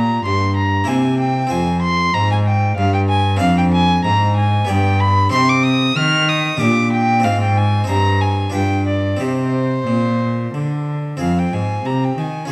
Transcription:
0.00 0.22 A#2 medium
0.00 0.24 A#2 medium
0.00 0.83 A#3 soft
0.00 0.84 G4 soft
0.00 0.85 C#5 soft
0.00 0.24 A#5 medium
0.25 0.88 G2 medium
0.25 0.85 G2 medium
0.25 0.56 C6 loud
0.57 0.89 A#5 medium
0.84 1.48 A#3 soft
0.84 1.48 E4 soft
0.84 1.49 C5 soft
0.84 1.19 G#5 medium
0.88 1.48 C3 medium
0.88 1.51 C3 medium
1.19 1.53 G5 medium
1.47 2.72 C4 medium
1.47 3.36 F4 medium
1.47 3.37 C5 medium
1.51 2.11 F2 medium
1.51 2.14 F2 medium
1.51 1.81 G#5 loud
1.82 2.15 C6 loud
2.14 2.74 G#2 medium
2.14 2.77 G#2 medium
2.14 2.31 A#5 loud
2.31 2.38 G#5 medium
2.46 2.77 G5 medium
2.77 3.37 G2 medium
2.77 3.42 G2 medium
2.77 2.93 F5 loud
2.94 3.00 G5 medium
3.09 3.39 G#5 loud
3.36 4.63 C4 medium
3.36 4.64 D4 soft
3.36 4.65 D5 medium
3.36 3.56 F5 loud
3.41 4.05 F2 medium
3.41 4.01 F2 medium
3.58 3.64 G5 medium
3.73 4.04 G#5 loud
4.05 4.65 G#2 medium
4.05 4.68 G#2 medium
4.05 4.36 A#5 loud
4.37 4.70 G#5 medium
4.65 5.29 B3 medium
4.65 5.30 G4 medium
4.65 5.31 D5 medium
4.69 5.32 G2 medium
4.69 5.29 G2 medium
4.69 5.01 G5 loud
5.00 5.31 B5 loud
5.29 5.96 C3 medium
5.29 6.55 C4 soft
5.29 6.56 G4 medium
5.29 6.57 D#5 medium
5.29 5.51 C6 loud
5.34 5.93 C3 medium
5.49 5.65 D6 loud
5.63 5.98 D#6 loud
5.96 6.57 D#3 medium
5.96 6.60 D#3 medium
5.96 6.30 F6 loud
6.29 6.63 D#6 loud
6.57 7.21 D4 medium
6.57 7.22 G4 medium
6.57 7.22 A#4 medium
6.61 7.21 A#2 medium
6.61 7.27 A#2 medium
6.61 6.92 D6 loud
6.93 7.26 G5 loud
7.20 7.83 C4 medium
7.20 7.86 F4 soft
7.20 7.86 C5 medium
7.24 7.85 G#2 medium
7.24 7.88 G#2 medium
7.24 7.41 F5 loud
7.42 7.59 G5 medium
7.57 7.89 G#5 loud
7.84 8.50 C4 medium
7.84 8.51 D#4 medium
7.84 8.52 C5 medium
7.89 8.50 G2 medium
7.89 8.53 G2 medium
7.89 8.23 A#5 loud
8.21 8.54 G#5 medium
8.50 9.17 D4 soft
8.50 9.17 F4 medium
8.50 9.18 B4 soft
8.54 9.17 G2 medium
8.54 9.20 G2 medium
8.54 8.87 G5 medium
8.87 9.22 D5 medium
9.17 11.15 C4 soft
9.17 11.15 D#4 soft
9.17 11.16 G4 soft
9.21 9.84 C3 soft
9.21 9.87 C3 medium
9.21 10.88 C5 medium
9.87 10.50 A#2 medium
9.87 10.53 A#2 medium
10.54 11.17 D3 soft
10.54 11.20 D3 medium
11.17 11.51 F2 medium
11.17 12.13 C4 soft
11.17 12.45 F4 soft
11.17 12.45 G#4 soft
11.21 11.50 F2 soft
11.21 11.40 F5 medium
11.39 11.55 G5 medium
11.53 11.82 G#2 soft
11.53 11.84 G#2 medium
11.53 11.87 G#5 medium
11.85 12.17 C3 medium
11.85 12.15 C3 soft
11.85 12.06 A#5 medium
12.04 12.21 G5 medium
12.18 12.49 D#3 soft
12.18 12.47 D#3 medium
12.18 12.51 G#5 medium
12.45 12.52 C#4 soft
12.45 12.52 F4 soft
12.45 12.52 G#4 soft

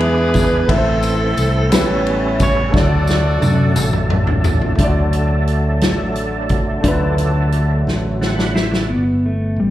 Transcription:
0.00 0.65 E2 medium
0.00 0.65 E3 medium
0.00 0.68 E3 medium
0.00 0.69 G#3 medium
0.00 0.69 B3 medium
0.00 0.66 D4 medium
0.00 0.69 D4 medium
0.00 0.68 E4 medium
0.00 0.66 G#4 medium
0.00 0.73 G#4 medium
0.00 0.70 B4 medium
0.00 ride bell soft
0.34 kick medium
0.34 ride bell soft
0.34 tambourine medium
0.67 1.33 A1 loud
0.67 1.67 A2 medium
0.67 1.71 E3 medium
0.67 1.69 A3 medium
0.67 1.71 A3 medium
0.67 1.71 C4 medium
0.67 1.70 C4 medium
0.67 1.72 E4 medium
0.67 1.68 A4 medium
0.67 0.77 B4 medium
0.67 kick loud
0.67 ride bell medium
0.72 1.69 C4 medium
0.72 1.69 E4 medium
0.72 1.73 A4 medium
0.78 1.76 C5 medium
1.03 ride bell soft
1.03 tambourine medium
1.37 1.72 C2 medium
1.37 ride bell soft
1.37 tambourine medium
1.69 2.70 A1 loud
1.69 2.70 A2 medium
1.69 2.73 G3 medium
1.69 2.69 A3 medium
1.69 2.73 B3 medium
1.69 1.78 C4 soft
1.69 2.73 C#4 medium
1.69 2.74 G4 medium
1.69 2.71 A4 medium
1.69 snare loud
1.69 ride bell medium
1.69 tambourine medium
1.73 2.71 C#4 medium
1.73 2.71 E4 medium
1.73 2.11 A4 medium
1.73 2.75 B4 medium
1.78 2.77 C#4 medium
2.06 ride bell soft
2.40 2.73 C#5 medium
2.40 kick medium
2.40 ride bell soft
2.40 tambourine medium
2.70 3.38 D2 loud
2.70 3.72 D3 medium
2.70 4.74 F#3 medium
2.70 4.73 A3 medium
2.70 4.74 A3 soft
2.70 4.74 D4 medium
2.70 4.74 A4 medium
2.70 kick loud
2.75 4.75 F#4 medium
2.75 4.07 F#4 medium
2.75 4.08 A4 medium
2.75 2.82 C#5 medium
2.75 4.12 D5 medium
2.75 snare medium
2.84 4.80 D5 medium
3.07 snare medium
3.07 tambourine medium
3.42 3.73 F#2 medium
3.42 high tom medium
3.42 tambourine medium
3.76 4.75 A1 medium
3.76 mid tom medium
3.76 tambourine medium
3.93 mid tom medium
4.10 mid tom medium
4.27 floor tom medium
4.44 floor tom loud
4.44 tambourine soft
4.61 floor tom medium
4.76 5.81 D2 medium
4.76 5.78 D3 medium
4.76 8.86 D3 medium
4.76 8.85 F#3 medium
4.76 6.78 A3 medium
4.76 8.85 A3 medium
4.76 7.82 D4 medium
4.76 6.80 D4 medium
4.76 7.82 A4 medium
4.76 kick medium
4.76 closed hi-hat medium
4.80 8.86 F#3 medium
4.80 8.86 A3 medium
4.80 8.86 D4 medium
4.80 4.86 E4 soft
4.80 6.82 D5 medium
4.88 6.84 F#4 medium
5.13 closed hi-hat soft
5.47 closed hi-hat soft
5.81 6.80 A1 medium
5.81 snare loud
5.81 closed hi-hat medium
6.16 closed hi-hat soft
6.49 kick medium
6.49 closed hi-hat soft
6.81 7.83 D2 loud
6.81 7.83 D3 medium
6.81 8.84 A3 medium
6.81 8.85 D4 medium
6.81 kick medium
6.81 closed hi-hat medium
6.86 6.91 F4 medium
6.86 8.87 B4 medium
6.92 8.89 F#4 medium
7.18 closed hi-hat medium
7.52 closed hi-hat soft
7.87 8.86 A1 medium
7.87 snare soft
8.21 8.38 C4 soft
8.21 8.37 A4 medium
8.21 8.53 F#5 medium
8.21 snare medium
8.36 8.54 D4 soft
8.36 8.53 B4 medium
8.36 snare medium
8.54 8.71 E4 soft
8.54 8.91 E4 medium
8.54 8.71 C5 soft
8.54 8.86 E5 medium
8.54 snare medium
8.71 9.05 F#4 soft
8.71 9.04 D5 soft
8.71 snare medium
8.89 9.54 G1 medium
8.89 9.25 B3 medium
9.26 9.60 A3 medium
9.56 9.70 A1 medium
9.56 9.70 G3 medium

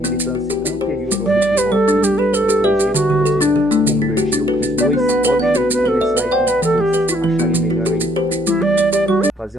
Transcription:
0.04 0.35 B3 medium
0.04 maracas medium
0.20 maracas medium
0.35 0.81 F#4 medium
0.50 0.80 G4 medium
0.50 maracas medium
0.65 1.11 E4 medium
0.65 maracas medium
0.81 1.11 G4 medium
0.81 1.27 C5 medium
1.11 1.42 G3 medium
1.11 maracas medium
1.26 1.57 G3 medium
1.26 1.59 D5 loud
1.42 1.70 D5 medium
1.42 1.88 D5 medium
1.42 maracas medium
1.57 1.88 G4 medium
1.57 1.74 B4 medium
1.57 maracas medium
1.72 2.01 G3 medium
1.72 2.05 A4 loud
1.72 2.18 D5 medium
1.88 2.18 D4 medium
1.88 2.33 A4 medium
1.88 maracas medium
2.03 2.33 G3 medium
2.03 2.20 G4 medium
2.03 maracas medium
2.18 2.47 G4 medium
2.18 2.65 A4 medium
2.18 2.36 B4 medium
2.33 2.66 A4 medium
2.33 2.63 B4 medium
2.33 2.79 C5 medium
2.33 maracas medium
2.48 2.78 G4 medium
2.48 2.95 G4 medium
2.48 maracas medium
2.64 2.95 G4 medium
2.64 2.95 B4 medium
2.64 3.10 D5 medium
2.64 3.10 E5 medium
2.79 3.10 G4 medium
2.79 maracas medium
2.94 3.25 D3 medium
2.94 3.43 F#4 loud
2.94 maracas medium
3.10 3.41 D3 medium
3.25 3.54 A4 medium
3.25 3.71 A4 medium
3.25 maracas medium
3.41 3.71 D4 medium
3.41 3.87 D4 medium
3.41 maracas medium
3.56 3.86 D3 medium
3.56 4.02 A4 medium
3.71 4.02 A3 medium
3.71 4.17 E4 medium
3.71 maracas medium
3.87 4.17 D3 medium
3.87 maracas medium
4.02 4.31 D4 medium
4.02 4.48 E4 medium
4.17 4.47 F#4 medium
4.17 4.63 G4 medium
4.17 maracas medium
4.32 4.61 D4 medium
4.32 4.79 D4 medium
4.32 maracas medium
4.48 4.79 F#4 medium
4.48 4.94 A4 medium
4.48 4.94 B4 medium
4.62 4.93 D4 medium
4.62 maracas medium
4.78 5.09 B3 medium
4.78 4.86 D5 medium
4.78 maracas medium
4.93 5.24 B3 medium
4.93 5.01 C5 medium
5.00 5.23 B4 medium
5.09 5.38 F#5 medium
5.09 5.55 F#5 medium
5.09 maracas medium
5.24 5.55 B4 medium
5.24 5.40 B4 medium
5.24 maracas medium
5.39 5.69 B3 medium
5.39 5.58 D5 loud
5.39 5.86 F#5 medium
5.55 6.01 C4 medium
5.55 5.86 F#4 medium
5.55 5.71 B4 medium
5.55 maracas medium
5.70 6.01 B3 medium
5.70 5.90 B4 medium
5.70 maracas medium
5.85 6.21 A4 medium
5.85 6.15 B4 medium
5.85 6.32 C5 medium
6.01 6.31 D5 medium
6.01 6.47 E5 medium
6.17 6.46 B4 medium
6.17 6.63 B4 medium
6.17 6.35 B4 medium
6.17 maracas medium
6.31 6.50 C5 medium
6.31 6.63 D5 medium
6.31 6.78 F#5 medium
6.31 6.78 G5 medium
6.47 6.78 B4 medium
6.47 6.63 B4 medium
6.47 maracas medium
6.62 6.93 E3 medium
6.62 6.82 A4 loud
6.62 maracas medium
6.78 7.09 E3 medium
6.78 7.10 G4 medium
6.93 7.23 B4 medium
6.93 7.40 B4 medium
6.93 maracas soft
7.08 7.55 E4 medium
7.08 7.15 F#4 medium
7.08 maracas medium
7.14 7.53 E4 medium
7.24 7.53 E3 medium
7.24 7.70 B4 medium
7.39 7.70 B3 medium
7.39 7.85 F#4 medium
7.39 maracas medium
7.54 7.85 E3 medium
7.54 maracas medium
7.70 8.00 E4 medium
7.70 8.16 F#4 medium
7.85 8.15 G4 medium
7.85 8.31 A4 medium
7.85 maracas medium
8.01 8.30 E4 medium
8.01 maracas medium
8.16 8.47 G4 medium
8.16 8.62 B4 medium
8.16 8.62 C5 medium
8.31 8.62 E4 medium
8.31 maracas medium
8.47 8.78 G3 medium
8.47 8.64 E4 loud
8.47 maracas medium
8.62 8.93 G3 medium
8.62 8.92 D5 loud
8.77 9.07 D5 medium
8.77 9.24 D5 medium
8.77 maracas medium
8.93 9.30 G4 medium
8.93 9.07 D5 medium
8.93 maracas medium
9.08 9.30 G3 medium
9.08 9.23 F#4 medium
9.08 9.30 D5 medium
9.22 9.30 D4 medium
9.22 9.30 A4 medium
9.22 9.30 D5 medium
9.22 maracas medium

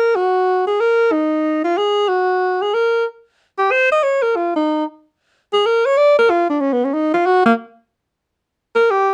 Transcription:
0.00 0.17 A#4 medium
0.16 0.67 F#4 medium
0.67 0.82 G#4 medium
0.80 1.13 A#4 medium
1.12 1.63 D#4 medium
1.64 1.79 F4 medium
1.77 2.10 G#4 medium
2.08 2.63 F#4 medium
2.62 2.75 G#4 medium
2.74 3.05 A#4 medium
3.58 3.73 G4 medium
3.71 3.90 C5 medium
3.92 4.04 D#5 medium
4.03 4.24 C#5 medium
4.22 4.38 A#4 medium
4.36 4.55 F4 medium
4.56 4.85 D#4 medium
5.53 5.67 G#4 medium
5.66 5.87 A#4 medium
5.85 5.99 C#5 medium
5.97 6.16 D5 loud
6.18 6.31 A#4 medium
6.30 6.49 F4 medium
6.49 6.62 D4 medium
6.60 6.74 C#4 medium
6.73 6.86 B3 medium
6.84 6.95 C#4 medium
6.93 7.13 D#4 medium
7.14 7.27 F4 medium
7.26 7.45 F#4 medium
7.46 7.53 A#3 medium
8.75 8.92 A#4 medium
8.91 9.14 G4 medium

